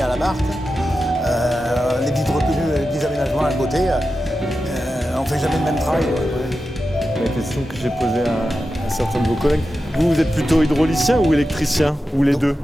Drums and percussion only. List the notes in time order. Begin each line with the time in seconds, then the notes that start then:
0.15 ride
0.25 kick, ride
0.39 kick, ride
0.51 hi-hat pedal
0.66 ride
0.76 kick, ride
0.90 kick
1.01 hi-hat pedal, ride
1.15 ride
1.26 kick, ride
1.51 hi-hat pedal, ride
1.65 ride
1.76 kick, ride
1.90 ride
2.01 hi-hat pedal
2.16 ride
2.26 kick, ride
2.40 kick, ride
2.51 hi-hat pedal
2.76 kick, ride
3.01 hi-hat pedal, ride
3.15 ride
3.26 kick, ride
3.50 hi-hat pedal, ride
3.75 kick, ride
4.01 hi-hat pedal, ride
4.26 kick, ride
4.51 hi-hat pedal, ride
4.66 ride
4.76 kick, ride
5.01 kick, hi-hat pedal, ride
5.16 ride
5.26 kick, ride
5.52 kick, hi-hat pedal, ride
5.67 ride
5.77 kick, ride
6.01 kick, hi-hat pedal, ride
6.16 ride
6.27 kick
6.52 kick, hi-hat pedal, ride
6.66 ride
6.76 kick, ride
7.01 kick, hi-hat pedal, ride
7.15 ride
7.26 kick, ride
7.51 kick, hi-hat pedal, ride
7.76 kick, ride
8.00 kick, hi-hat pedal, ride
8.15 ride
8.25 kick, ride
8.50 kick, hi-hat pedal, ride
8.75 kick, ride
9.00 kick, hi-hat pedal, ride
9.15 ride
9.25 kick, ride
9.40 snare
9.50 kick, hi-hat pedal, ride
9.74 kick, ride
10.00 kick, hi-hat pedal, ride
10.10 snare
10.15 snare, ride
10.25 kick
10.50 kick, hi-hat pedal, ride
10.65 ride
10.76 kick, ride
10.99 kick, hi-hat pedal, ride
11.15 kick
11.24 kick, ride
11.50 kick, hi-hat pedal, ride
11.64 ride
11.74 kick, ride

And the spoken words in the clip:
à la Barthe. Euh, les petites retenues, les petits aménagements à côté. euh, on fait jamais le même travail. Quoi. La question que j'ai posée à, à certains de vos collègues. Vous, vous êtes plutôt hydraulicien ou électricien Ou les deux?